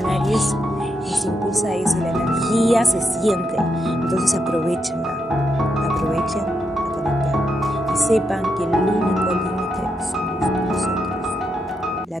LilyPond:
<<
  \new Staff \with { instrumentName = "Felt piano" } { \time 3/4 \key e \major \tempo 4 = 105 << { r2. | r8. e'''16 r2 | r2. | r8. dis'''16 r2 |
r2. | r8. e'''16 r2 | r2. | } \\ { <gis'' cis'''>16 gis''16 cis'''16 b''16 cis'''16 gis''16 fis''16 gis''16 fis''16 gis''16 gis'16 gis''16 | gis''16 e''16 dis'''8 dis'''16 e''16 dis'''16 e''16 fis''16 e''16 dis'''16 e''16 | gis''16 e''16 dis'''16 e'''16 dis'''16 e''16 dis'''16 e''16 fis''16 e''16 dis'''16 e''16 | gis''16 e''16 cis'''8 cis'''16 e''16 cis'''16 e''16 fis''16 e''16 cis'''16 e''16 |
gis''16 e''16 cis'''16 dis'''16 cis'''16 e''16 cis'''16 e''16 fis''16 e''16 cis'''16 e''16 | gis''16 fis''16 dis'''8 dis'''16 fis''16 dis'''16 fis''16 gis''16 fis''16 dis'''16 fis''16 | gis''16 fis''16 dis'''16 e'''16 dis'''16 fis''16 dis'''16 fis''16 gis''16 fis''16 dis'''16 fis''16 | } >> }
  \new Staff \with { instrumentName = "Felt piano" } { \clef bass \time 3/4 \key e \major cis,8 gis,4 r8 gis,4 | e,8 b,4 r4. | e,8 b,4 r4. | cis,8 gis,4 r4. |
cis,8 gis,4 r4. | b,,8 fis,4 r4. | b,,8 fis,4 r4. | }
>>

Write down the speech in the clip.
en Aries nos impulsa eso, la energía se siente. Entonces aprovechenla aprovechen a conectar y sepan que el único límite somos nosotros. La